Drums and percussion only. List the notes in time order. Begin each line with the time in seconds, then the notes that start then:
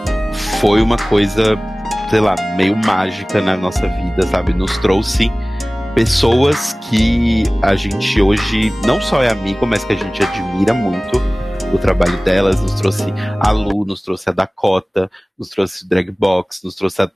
0.07 kick, closed hi-hat
0.53 closed hi-hat
0.78 kick, cross-stick
0.99 clap, closed hi-hat
1.45 closed hi-hat
1.91 closed hi-hat
2.37 closed hi-hat
2.63 cross-stick
2.83 clap, closed hi-hat
3.29 closed hi-hat
3.76 kick, closed hi-hat
4.22 closed hi-hat
4.47 kick, cross-stick
4.68 clap, closed hi-hat
5.14 kick, closed hi-hat
5.60 closed hi-hat
6.06 kick, closed hi-hat
6.32 cross-stick
6.52 clap, closed hi-hat
6.99 kick, closed hi-hat
7.45 kick, closed hi-hat
7.91 closed hi-hat
8.16 kick, cross-stick
8.37 clap, closed hi-hat
8.83 closed hi-hat
9.30 closed hi-hat
9.76 closed hi-hat
10.01 cross-stick
10.22 clap, closed hi-hat
10.68 closed hi-hat
11.14 kick, closed hi-hat
11.60 closed hi-hat
11.85 kick
12.06 clap, closed hi-hat
12.52 kick, closed hi-hat
12.68 closed hi-hat
12.83 closed hi-hat
12.99 closed hi-hat
13.45 kick, closed hi-hat